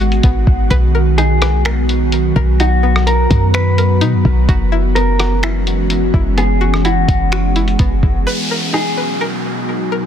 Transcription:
0.00 0.21 G#1 loud
0.00 4.45 D#3 medium
0.00 0.67 G#3 medium
0.00 0.22 B3 medium
0.00 8.23 B3 medium
0.00 0.67 F#4 medium
0.00 0.71 F#4 medium
0.00 4.45 F#4 medium
0.00 0.71 G#4 loud
0.00 closed hi-hat medium
0.12 closed hi-hat soft
0.23 0.46 G#1 loud
0.23 0.71 B3 medium
0.23 kick loud
0.23 closed hi-hat medium
0.47 0.70 G#1 loud
0.47 kick loud
0.70 2.32 B1 loud
0.70 4.45 F#3 medium
0.70 1.41 B4 loud
0.70 kick loud
0.70 closed hi-hat medium
0.95 1.64 A#4 medium
1.18 2.59 D#4 medium
1.18 1.62 G#4 medium
1.18 closed hi-hat medium
1.42 2.83 B4 medium
1.42 cross-stick loud
1.42 closed hi-hat medium
1.65 2.35 A#4 medium
1.65 finger snap loud
1.65 closed hi-hat medium
1.89 closed hi-hat medium
2.12 closed hi-hat medium
2.36 3.27 B1 loud
2.36 3.77 A#4 medium
2.36 kick medium
2.60 4.00 D#4 medium
2.60 3.04 F#4 loud
2.60 closed hi-hat medium
2.83 4.25 B3 medium
2.96 cross-stick medium
3.07 3.51 A#4 medium
3.07 4.49 A#5 medium
3.07 closed hi-hat medium
3.31 4.03 F#2 loud
3.31 kick loud
3.31 closed hi-hat medium
3.54 4.49 B4 medium
3.54 3.99 B4 medium
3.54 finger snap loud
3.54 closed hi-hat medium
3.78 4.49 A#4 medium
3.78 closed hi-hat medium
4.01 4.15 B2 loud
4.01 4.49 D#4 loud
4.01 closed hi-hat medium
4.13 4.24 F#2 loud
4.25 4.48 B1 loud
4.25 kick loud
4.49 6.10 F#1 loud
4.49 8.23 E3 medium
4.49 8.23 G#3 medium
4.49 8.23 C#4 medium
4.49 5.18 F#4 loud
4.49 6.36 F#4 medium
4.49 kick loud
4.49 closed hi-hat medium
4.72 5.42 E4 medium
4.95 6.36 B3 medium
4.95 5.40 A#4 medium
4.95 closed hi-hat medium
5.19 6.60 F#4 medium
5.19 cross-stick loud
5.19 closed hi-hat medium
5.43 6.13 E4 medium
5.43 finger snap loud
5.43 closed hi-hat medium
5.67 closed hi-hat medium
5.90 closed hi-hat medium
6.14 7.05 F#1 loud
6.14 6.83 E4 medium
6.14 kick loud
6.37 7.78 B3 loud
6.37 8.25 G#4 medium
6.37 6.82 G#4 medium
6.37 closed hi-hat medium
6.61 7.31 F#4 medium
6.74 cross-stick medium
6.85 7.55 E4 loud
6.85 8.23 F#4 loud
6.85 closed hi-hat medium
7.08 7.77 F#1 loud
7.08 kick loud
7.08 closed hi-hat medium
7.32 8.27 F#4 loud
7.32 finger snap loud
7.32 closed hi-hat medium
7.56 8.27 E4 medium
7.56 closed hi-hat medium
7.68 closed hi-hat soft
7.79 8.02 F#1 loud
7.79 8.26 B3 medium
7.79 kick loud
7.79 closed hi-hat medium
8.03 8.26 F#1 loud
8.03 kick loud
8.26 10.06 B2 medium
8.26 10.06 F#3 medium
8.26 10.06 B3 medium
8.26 10.06 D#4 medium
8.26 10.06 F#4 medium
8.26 8.96 B4 loud
8.26 downlifter medium
8.51 9.20 A#4 medium
8.74 10.06 D#4 medium
8.74 9.18 G#4 medium
8.97 10.06 B4 medium
9.21 9.91 A#4 medium
9.92 10.06 A#4 medium

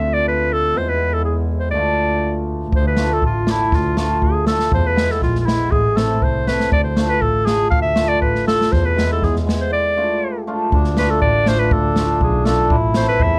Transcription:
0.00 0.75 D2 medium
0.00 0.81 A3 soft
0.00 0.81 C4 soft
0.00 1.75 D4 soft
0.00 0.82 F4 soft
0.00 0.15 E5 medium
0.14 0.25 D5 medium
0.28 0.54 B4 medium
0.53 0.79 A4 loud
0.73 1.73 E2 medium
0.73 1.78 G#3 soft
0.73 4.89 B3 soft
0.73 1.83 E4 medium
0.73 0.90 C5 medium
0.89 1.15 B4 medium
1.13 1.24 A4 medium
1.25 1.36 G#4 medium
1.59 1.70 C5 medium
1.71 2.70 D2 medium
1.71 2.97 A3 medium
1.71 2.43 D5 medium
1.75 2.98 D4 soft
1.75 2.98 F4 medium
2.72 3.02 D2 medium
2.72 2.86 C5 medium
2.72 kick medium
2.87 3.14 B4 medium
2.96 3.10 A3 medium
2.96 3.10 D4 soft
2.96 3.10 F4 medium
2.96 snare medium
3.13 3.24 A4 medium
3.22 3.38 A1 medium
3.22 3.53 F4 medium
3.22 kick medium
3.46 3.59 A3 soft
3.46 3.60 D4 medium
3.46 3.60 E4 medium
3.46 snare medium
3.51 3.77 E4 medium
3.72 4.02 D2 medium
3.72 3.98 F4 medium
3.72 kick loud
3.72 snare soft
3.97 4.10 A3 medium
3.97 4.10 D4 soft
3.97 4.10 F4 medium
3.97 4.25 F4 medium
3.97 snare medium
4.22 4.37 D2 medium
4.22 4.47 G#4 medium
4.22 kick medium
4.46 4.59 A3 medium
4.46 4.59 D4 medium
4.46 4.60 F4 medium
4.46 4.71 A4 medium
4.46 snare medium
4.59 snare medium
4.72 5.02 E2 medium
4.72 4.88 C5 medium
4.72 kick medium
4.87 5.13 B4 medium
4.96 5.46 G#3 medium
4.96 5.09 B3 medium
4.96 5.09 E4 medium
4.96 snare medium
5.10 5.23 A4 medium
5.10 snare soft
5.22 5.37 A#1 medium
5.22 5.40 F4 medium
5.22 kick medium
5.22 snare soft
5.35 snare soft
5.40 5.48 F4 medium
5.46 5.77 G#3 medium
5.46 5.60 B3 soft
5.46 5.73 E4 medium
5.46 5.60 E4 medium
5.46 snare medium
5.71 6.02 A1 medium
5.71 5.99 G#4 medium
5.71 kick medium
5.95 6.09 A3 medium
5.95 6.10 C4 soft
5.95 6.10 E4 medium
5.95 6.25 A4 medium
5.95 snare medium
6.22 6.37 C2 medium
6.22 6.49 C5 medium
6.22 kick medium
6.47 6.60 A3 medium
6.47 6.60 C4 soft
6.47 6.60 E4 medium
6.47 6.72 B4 medium
6.47 snare medium
6.60 snare medium
6.71 7.01 D2 medium
6.71 6.83 D5 medium
6.71 kick medium
6.84 7.11 C5 medium
6.96 7.09 A3 medium
6.96 7.09 D4 soft
6.96 7.10 F4 medium
6.96 snare medium
7.09 7.23 B4 medium
7.21 7.37 A1 medium
7.21 7.47 A4 medium
7.21 kick medium
7.46 7.59 A3 soft
7.46 7.59 D4 soft
7.46 7.60 F4 medium
7.46 7.70 G#4 medium
7.46 snare medium
7.70 8.01 D2 medium
7.70 7.81 F5 medium
7.70 kick medium
7.82 8.10 E5 medium
7.95 8.09 A3 medium
7.95 8.09 D4 medium
7.95 8.09 F4 medium
7.95 snare medium
8.09 8.21 D5 medium
8.22 8.37 A1 medium
8.22 8.45 B4 medium
8.22 kick medium
8.35 snare soft
8.46 8.59 A3 soft
8.46 8.59 D4 soft
8.46 8.59 F4 medium
8.46 8.74 A4 loud
8.46 snare medium
8.61 snare medium
8.72 9.02 E2 medium
8.72 8.87 C5 medium
8.72 kick medium
8.72 snare soft
8.85 9.10 B4 medium
8.96 9.45 G#3 medium
8.96 9.10 B3 medium
8.96 9.10 E4 medium
8.96 snare medium
9.12 9.26 A4 medium
9.23 9.37 E2 medium
9.23 9.36 G#4 medium
9.23 kick medium
9.23 snare soft
9.36 snare soft
9.47 9.77 G#3 medium
9.47 9.60 B3 medium
9.47 9.60 E4 medium
9.47 snare medium
9.61 9.72 C5 medium
9.73 10.43 D5 medium
9.97 10.09 A3 medium
9.97 10.10 D4 medium
9.97 10.10 F4 medium
10.47 10.59 A3 medium
10.47 10.59 D4 medium
10.47 10.60 F4 medium
10.72 11.02 D2 medium
10.72 12.76 D4 medium
10.72 kick medium
10.84 snare soft
10.97 11.10 A3 medium
10.97 11.10 D4 soft
10.97 11.10 F4 medium
10.97 11.12 B4 medium
10.97 snare medium
11.10 11.21 A4 medium
11.22 11.51 A1 medium
11.22 11.49 D5 medium
11.22 kick medium
11.46 11.59 A3 medium
11.46 11.59 D4 medium
11.46 11.59 F4 medium
11.46 11.61 C5 loud
11.46 snare medium
11.59 11.74 B4 medium
11.71 12.01 D2 medium
11.71 12.21 A4 medium
11.71 kick loud
11.96 12.09 A3 medium
11.96 12.09 D4 soft
11.96 12.09 F4 medium
11.96 snare medium
12.20 12.50 B1 medium
12.20 12.47 G#4 medium
12.20 kick medium
12.45 12.58 A3 medium
12.45 12.58 D4 medium
12.45 12.58 F4 medium
12.45 12.70 A4 medium
12.45 snare medium
12.70 13.00 A1 medium
12.70 13.39 E4 loud
12.70 kick medium
12.94 13.07 A3 medium
12.94 13.08 C4 medium
12.94 13.08 E4 medium
12.94 13.07 C5 medium
12.94 snare loud
13.09 13.24 B4 medium
13.20 13.39 E2 medium
13.20 13.39 E5 medium
13.20 kick medium

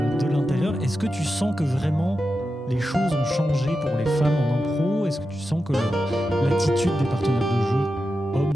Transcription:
0.00 0.66 D3 medium
0.00 0.48 D4 medium
0.00 0.89 F#4 loud
0.12 0.48 E3 medium
0.48 0.68 F#3 medium
0.69 1.24 G2 medium
0.69 3.34 D4 soft
1.07 1.25 F5 soft
1.25 1.81 G2 medium
1.25 1.61 F5 soft
1.62 2.91 F5 soft
1.82 2.37 G2 medium
2.19 2.91 B4 medium
2.39 2.74 B2 medium
2.74 2.94 C3 medium
2.94 3.48 D3 medium
2.94 3.11 F5 loud
3.12 3.30 D5 medium
3.31 3.48 C5 loud
3.49 4.05 D3 medium
3.49 3.68 C5 loud
3.68 3.86 D5 loud
3.86 5.15 F#4 medium
3.86 4.05 C5 loud
4.06 4.61 D3 medium
4.06 4.24 A#4 loud
4.25 5.17 D4 loud
4.62 5.15 D3 medium
5.18 5.74 G2 medium
5.74 6.28 G2 medium
5.74 5.79 A#4 medium
5.74 5.92 D5 loud
5.93 6.03 A#4 medium
5.93 6.11 D5 loud
6.10 6.31 F4 medium
6.10 6.20 A#4 loud
6.10 6.30 D5 loud
6.28 6.83 G2 medium
6.28 6.48 F4 medium
6.28 6.48 A#4 medium
6.51 6.66 F4 medium
6.51 6.66 A#4 loud
6.68 6.85 F4 medium
6.68 6.85 A#4 medium
6.84 7.40 G2 medium
6.84 7.04 D4 medium
6.84 7.04 G4 loud
7.05 7.21 D4 medium
7.05 7.22 G4 medium
7.22 7.40 D4 medium
7.22 7.40 G4 loud
7.41 7.96 G2 medium
7.41 8.52 G4 loud
7.97 8.50 G2 medium
8.33 8.52 F4 soft

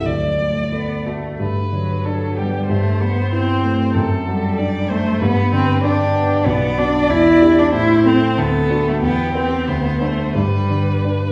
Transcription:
0.05 1.36 D2 soft
0.05 0.62 F#3 soft
0.05 1.07 D5 soft
0.39 0.93 A3 soft
0.72 1.08 B3 soft
0.72 1.26 A4 soft
1.06 1.40 A3 soft
1.06 1.40 F#4 soft
1.40 2.66 G2 soft
1.40 2.07 B4 soft
1.72 2.25 D3 soft
1.72 2.39 F#3 soft
2.05 2.57 D4 soft
2.05 2.38 A4 soft
2.37 2.71 G3 soft
2.37 2.69 B3 soft
2.37 2.68 G4 soft
2.69 3.92 G2 soft
2.69 3.03 A3 medium
2.69 3.93 C5 soft
3.01 3.52 G3 soft
3.01 3.32 B3 medium
3.32 3.95 C4 medium
3.32 3.83 E4 soft
3.64 3.96 A3 soft
3.95 5.18 F#2 soft
3.95 4.60 A4 soft
4.27 4.78 F#3 soft
4.27 4.93 G3 medium
4.58 5.09 D4 soft
4.58 4.92 D5 soft
4.90 5.22 A3 soft
4.90 5.24 A3 medium
4.90 5.21 C5 medium
5.21 6.43 G2 medium
5.21 5.53 B3 medium
5.21 5.85 B4 soft
5.52 6.03 D3 soft
5.52 5.84 C4 medium
5.84 6.34 D4 soft
5.84 6.48 D4 medium
5.84 6.45 G4 soft
6.15 6.46 B3 soft
6.46 7.08 B1 medium
6.46 6.80 B3 medium
6.46 7.69 D5 medium
6.77 7.06 D4 soft
6.77 7.11 D4 medium
6.77 7.07 F#4 soft
7.09 7.71 E2 medium
7.09 7.61 E4 medium
7.41 7.70 D4 soft
7.41 7.70 G4 soft
7.59 7.73 D4 medium
7.73 8.36 A2 medium
7.73 8.05 E4 medium
7.73 8.39 C5 soft
8.05 8.35 C4 soft
8.05 8.40 C4 medium
8.05 8.35 A4 soft
8.38 9.00 D2 medium
8.38 8.90 B3 medium
8.38 9.01 A4 soft
8.70 8.99 D4 soft
8.70 8.99 F#4 soft
8.88 9.02 A3 medium
9.02 9.66 E2 medium
9.02 9.34 B3 medium
9.02 9.69 G4 soft
9.35 9.65 B3 soft
9.35 9.69 C4 medium
9.35 9.65 B4 soft
9.67 10.34 D2 soft
9.67 10.03 B3 medium
9.67 10.35 C5 soft
10.01 10.37 A3 medium
10.01 10.32 D4 soft
10.01 10.32 C5 soft
10.35 11.32 G2 soft
10.35 11.05 G3 medium
10.35 11.32 B4 soft
10.70 11.25 D3 soft
11.04 11.32 D4 soft

